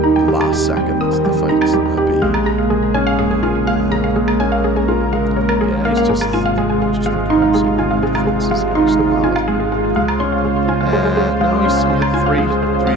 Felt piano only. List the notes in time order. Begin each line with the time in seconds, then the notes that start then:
Already playing: G3 D#4 G4 A#4
0.04 D#4
0.28 G3
0.52 G4
0.77 G3
1.01 A#4
1.25 G3
1.49 D#4
1.73 G3
1.97 G4
2.22 G#3
2.46 G#4
2.70 G#3
2.94 C#4
3.19 G#3
3.43 F4
3.67 G#3
3.91 G#4
4.16 G#3
4.40 C#4
4.64 G#3
4.88 F4
5.13 G#3
5.37 G#3
5.61 G#3
5.85 A#3
6.09 G#3
6.33 F4
6.57 G#3
6.81 G#4
7.06 G#3
7.30 D#4
7.54 G#3
7.78 F4
8.02 G#3
8.27 G#4
8.51 G#3
8.75 D#4
8.99 G#3
9.23 F4
9.48 G#3
9.72 G#4
9.96 G#3
10.20 C#4
10.44 G#3
10.68 F4
10.93 G#3
11.17 G#4
11.41 G#3
11.65 C#4
11.90 G#3
12.13 F4
12.38 G#3
12.62 G#4
12.86 G#3